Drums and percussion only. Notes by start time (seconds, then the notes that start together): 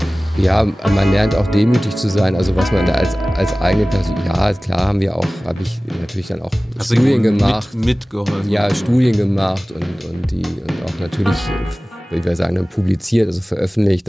0.00 snare, closed hi-hat, darbuka tek
0.44 closed hi-hat
0.87 kick, open hi-hat
1.31 kick, closed hi-hat
1.74 snare, closed hi-hat, darbuka tek
2.18 closed hi-hat, darbuka dum
2.42 snare
2.61 closed hi-hat
2.86 snare
3.05 closed hi-hat
3.28 kick
3.48 closed hi-hat, darbuka tek
3.73 snare
3.92 snare, closed hi-hat
4.16 snare
4.35 kick, closed hi-hat
4.79 kick, closed hi-hat
5.22 snare, closed hi-hat, darbuka tek
5.65 closed hi-hat, darbuka dum
5.90 snare
6.09 closed hi-hat
6.52 kick, closed hi-hat, darbuka dum
6.96 snare, closed hi-hat, darbuka tek
7.39 kick, closed hi-hat
7.83 kick, closed hi-hat
8.26 snare, closed hi-hat
8.70 snare, closed hi-hat, darbuka tek
9.13 closed hi-hat, darbuka dum
9.38 snare
9.57 closed hi-hat
9.82 snare
10.01 closed hi-hat
10.24 kick
10.44 closed hi-hat, darbuka tek
10.69 snare
10.88 snare, closed hi-hat
11.12 snare
11.31 kick, snare